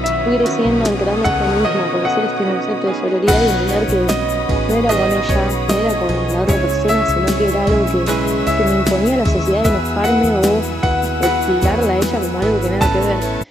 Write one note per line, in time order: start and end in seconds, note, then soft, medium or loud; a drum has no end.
0.00 0.42 B1 medium
0.00 0.42 D#3 medium
0.00 0.41 B3 medium
0.00 0.42 C#4 medium
0.00 0.42 F#4 medium
0.00 3.25 C#5 medium
0.00 0.81 E5 medium
0.00 3.25 F#5 medium
0.00 3.25 B5 medium
0.00 3.25 D#6 medium
0.00 riser medium
0.05 0.46 B2 medium
0.05 0.46 D#3 medium
0.05 0.46 F#3 medium
0.05 0.46 C#4 medium
0.05 0.44 B4 medium
0.05 closed hi-hat medium
0.44 0.84 D#3 medium
0.44 1.66 F#3 soft
0.44 0.83 B3 medium
0.44 0.83 C#4 medium
0.44 1.66 C#4 soft
0.44 0.84 F#4 medium
0.44 1.67 B4 soft
0.44 closed hi-hat medium
0.65 1.22 B1 medium
0.84 1.22 B3 medium
0.84 1.23 C#4 medium
0.84 1.23 D#4 medium
0.84 1.24 G#4 medium
0.84 snare loud
0.84 closed hi-hat medium
1.24 1.63 C#2 medium
1.24 1.62 B3 medium
1.24 1.63 C#4 medium
1.24 1.64 D#4 medium
1.24 1.64 A4 medium
1.24 1.67 F#5 loud
1.24 kick medium
1.24 closed hi-hat medium
1.46 snare soft
1.64 2.88 B2 medium
1.64 2.92 D#3 medium
1.64 2.90 F#3 medium
1.64 2.03 B3 medium
1.64 2.04 C#4 medium
1.64 2.89 C#4 medium
1.64 2.04 D#4 medium
1.64 2.88 D#4 medium
1.64 2.04 F#4 medium
1.64 2.87 B4 medium
1.64 2.83 D#5 medium
2.04 2.44 B3 medium
2.04 2.45 C#4 medium
2.04 2.45 D#4 medium
2.04 2.45 A4 medium
2.04 2.83 F#5 loud
2.46 2.84 B3 medium
2.46 2.85 C#4 medium
2.46 2.85 D#4 medium
2.46 2.86 F#4 loud
2.86 3.25 B3 medium
2.86 3.25 C#4 medium
2.86 3.27 C#4 medium
2.86 3.26 D#4 medium
2.86 3.28 D#4 medium
2.86 3.26 G#4 medium
2.86 3.28 B4 medium
2.90 3.27 F#3 soft
3.27 3.85 B1 loud
3.27 4.49 B2 medium
3.27 4.49 D#3 medium
3.27 4.49 F#3 medium
3.27 3.66 B3 loud
3.27 3.66 C#4 medium
3.27 4.50 C#4 medium
3.27 3.67 D#4 medium
3.27 4.48 D#4 medium
3.27 3.67 F#4 medium
3.27 3.67 B4 loud
3.27 4.47 B4 medium
3.27 9.61 C#5 medium
3.27 6.45 F#5 medium
3.27 4.11 F#5 medium
3.27 6.45 B5 medium
3.27 6.45 D#6 medium
3.27 kick loud
3.27 crash medium
3.27 ride medium
3.27 shaker medium
3.48 shaker soft
3.67 4.07 B3 medium
3.67 4.07 C#4 medium
3.67 4.07 D#4 medium
3.67 4.07 F#4 medium
3.67 4.07 C#5 medium
3.67 ride medium
3.67 shaker soft
3.88 4.45 B1 medium
3.88 shaker soft
4.08 4.47 B3 medium
4.08 4.47 C#4 medium
4.08 4.48 D#4 medium
4.08 4.48 F#4 medium
4.08 4.48 C#5 medium
4.08 4.88 D#5 medium
4.08 snare loud
4.08 ride medium
4.08 shaker medium
4.29 shaker soft
4.48 5.26 A1 medium
4.48 4.89 F#3 soft
4.48 4.87 B3 medium
4.48 4.87 C#4 medium
4.48 4.89 C#4 soft
4.48 4.89 D#4 soft
4.48 4.88 D#4 medium
4.48 4.88 F#4 medium
4.48 4.88 G#4 medium
4.48 4.89 B4 soft
4.48 kick medium
4.48 ride medium
4.70 snare soft
4.70 shaker soft
4.88 6.48 B2 medium
4.88 6.48 D#3 medium
4.88 6.49 F#3 medium
4.88 5.27 B3 medium
4.88 5.28 C#4 medium
4.88 6.49 C#4 medium
4.88 5.28 D#4 medium
4.88 6.50 D#4 medium
4.88 5.28 F#4 medium
4.88 5.28 G#4 loud
4.88 5.31 D#5 medium
4.88 ride medium
4.88 shaker medium
4.92 6.50 B4 medium
5.10 shaker soft
5.29 6.05 B1 medium
5.29 5.67 B3 medium
5.29 5.67 C#4 medium
5.29 5.68 D#4 medium
5.29 5.68 F#4 medium
5.29 5.38 C#5 medium
5.29 5.68 C#5 medium
5.29 kick medium
5.29 ride medium
5.29 shaker soft
5.50 shaker soft
5.68 6.07 B3 medium
5.68 6.07 C#4 medium
5.68 6.07 D#4 medium
5.68 6.07 F#4 medium
5.68 6.07 A4 medium
5.68 6.45 D#5 medium
5.68 snare loud
5.68 ride medium
5.68 shaker medium
5.89 shaker medium
6.09 6.46 B1 medium
6.09 6.47 B3 medium
6.09 6.46 C#4 medium
6.09 6.47 D#4 medium
6.09 6.47 F#4 medium
6.09 6.47 G#4 medium
6.09 ride medium
6.29 shaker soft
6.48 7.04 C#2 loud
6.48 7.63 G#2 medium
6.48 7.67 C#3 medium
6.48 6.86 G#3 loud
6.48 8.07 G#3 medium
6.48 6.86 C#4 medium
6.48 7.68 C#4 medium
6.48 6.86 E4 medium
6.48 7.68 E4 medium
6.48 6.87 G#4 medium
6.48 7.67 G#4 medium
6.48 6.90 C#5 medium
6.48 6.87 C#5 loud
6.48 9.62 E5 medium
6.48 12.78 G#5 medium
6.48 12.78 E6 medium
6.48 kick loud
6.48 ride medium
6.48 shaker medium
6.69 shaker medium
6.87 7.25 G#3 medium
6.87 7.26 C#4 medium
6.87 7.26 E4 medium
6.87 7.26 G#4 medium
6.87 8.43 E5 loud
6.87 7.26 E5 medium
6.87 ride medium
6.87 shaker soft
7.08 7.63 C#2 medium
7.08 shaker soft
7.27 7.65 G#3 medium
7.27 7.66 C#4 medium
7.27 7.66 E4 medium
7.27 7.66 G#4 medium
7.27 7.66 C#5 medium
7.27 snare loud
7.27 ride medium
7.27 shaker medium
7.48 shaker soft
7.67 8.43 B1 loud
7.67 8.05 G#3 medium
7.67 8.06 C#4 medium
7.67 8.08 C#4 soft
7.67 8.06 E4 medium
7.67 8.08 E4 soft
7.67 8.07 G#4 medium
7.67 8.06 G#4 medium
7.67 8.06 E5 medium
7.67 kick medium
7.67 ride medium
7.87 snare soft
7.87 shaker soft
8.06 9.65 C#3 medium
8.06 8.45 G#3 loud
8.06 9.65 G#3 medium
8.06 8.45 C#4 loud
8.06 9.66 C#4 loud
8.06 8.45 E4 loud
8.06 9.67 E4 loud
8.06 8.46 G#4 loud
8.06 8.46 B4 loud
8.06 ride medium
8.06 shaker medium
8.11 9.68 G#4 medium
8.27 shaker soft
8.47 9.22 C#2 medium
8.47 8.84 G#3 medium
8.47 8.84 C#4 medium
8.47 8.85 E4 medium
8.47 8.85 G#4 medium
8.47 8.85 C#5 medium
8.47 9.22 E5 medium
8.47 ride medium
8.47 shaker soft
8.67 shaker soft
8.85 9.23 G#3 medium
8.85 9.23 C#4 medium
8.85 9.24 E4 medium
8.85 9.24 G#4 medium
8.85 9.24 C#5 medium
8.85 snare loud
8.85 ride medium
8.85 shaker medium
9.06 shaker soft
9.25 9.62 D#2 medium
9.25 9.63 G#3 medium
9.25 9.63 C#4 medium
9.25 9.63 E4 medium
9.25 9.63 G#4 medium
9.25 9.64 E5 medium
9.25 kick medium
9.25 ride medium
9.45 shaker soft
9.64 10.20 E2 loud
9.64 10.79 B2 medium
9.64 11.22 F#3 medium
9.64 10.02 B3 loud
9.64 11.23 B3 medium
9.64 10.02 E4 medium
9.64 11.23 E4 medium
9.64 10.02 F#4 medium
9.64 10.03 G#4 medium
9.64 13.44 B4 medium
9.64 10.03 B4 loud
9.64 9.73 E5 medium
9.64 12.79 F#5 medium
9.64 kick loud
9.64 ride medium
9.64 shaker medium
9.68 11.23 G#4 medium
9.85 shaker soft
10.04 10.41 B3 medium
10.04 10.42 E4 medium
10.04 10.42 F#4 medium
10.04 10.42 G#4 medium
10.04 10.43 B4 medium
10.04 10.81 F#5 medium
10.04 ride medium
10.04 shaker soft
10.24 10.79 E2 loud
10.24 shaker soft
10.43 10.81 B3 medium
10.43 10.81 E4 medium
10.43 10.81 F#4 medium
10.43 10.82 G#4 medium
10.43 10.82 B4 medium
10.43 snare loud
10.43 ride medium
10.43 shaker medium
10.63 shaker soft
10.83 11.59 D#2 medium
10.83 11.21 B3 medium
10.83 11.21 E4 medium
10.83 11.21 F#4 medium
10.83 11.22 G#4 medium
10.83 11.22 B4 medium
10.83 11.21 F#5 medium
10.83 kick medium
10.83 ride medium
11.03 snare soft
11.03 shaker soft
11.22 12.42 F#3 loud
11.22 11.61 B3 loud
11.22 12.43 B3 loud
11.22 11.61 E4 medium
11.22 12.42 E4 loud
11.22 11.61 F#4 loud
11.22 11.61 G#4 medium
11.22 12.40 G#4 medium
11.22 11.61 B4 loud
11.22 12.87 F#5 loud
11.22 ride medium
11.22 shaker medium
11.42 shaker soft
11.62 12.38 E2 medium
11.62 12.00 B3 medium
11.62 12.00 E4 medium
11.62 12.01 F#4 medium
11.62 12.01 G#4 medium
11.62 12.01 C#5 medium
11.62 kick medium
11.62 ride medium
11.62 shaker soft
11.82 shaker soft
12.02 12.40 B3 medium
12.02 12.40 E4 medium
12.02 12.40 F#4 medium
12.02 12.40 G#4 medium
12.02 12.41 B4 medium
12.02 snare loud
12.02 ride medium
12.02 shaker medium
12.22 shaker medium
12.41 12.79 G#1 loud
12.41 12.79 B3 medium
12.41 12.81 B3 soft
12.41 12.80 E4 medium
12.41 12.80 F#4 medium
12.41 12.81 G#4 medium
12.41 12.80 G#4 medium
12.41 12.80 B4 loud
12.41 ride medium
12.62 shaker soft
12.80 13.38 A1 loud
12.80 13.44 A2 medium
12.80 13.44 E3 medium
12.80 13.44 A3 medium
12.80 13.19 B3 loud
12.80 13.44 C#4 medium
12.80 13.20 C#4 medium
12.80 13.44 E4 medium
12.80 13.20 E4 medium
12.80 13.20 A4 medium
12.80 13.44 B4 medium
12.80 13.20 B4 loud
12.80 13.44 E5 medium
12.80 13.44 A5 medium
12.80 13.44 A5 loud
12.80 13.44 C#6 medium
12.80 kick loud
12.80 ride medium
12.80 shaker medium
13.02 shaker soft
13.21 13.44 B3 medium
13.21 13.44 C#4 medium
13.21 13.44 E4 medium
13.21 13.44 A4 medium
13.21 13.44 C#5 medium
13.21 ride medium
13.21 shaker soft
13.41 13.44 A1 medium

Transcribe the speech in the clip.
fui creciendo, entrando al feminismo, a conocer este concepto de sororidad y entender que no era con ella, no era con la otra persona, sino que era algo que, que me imponía la sociedad de enojarme o, o tildarla a ella como algo que nada que ver.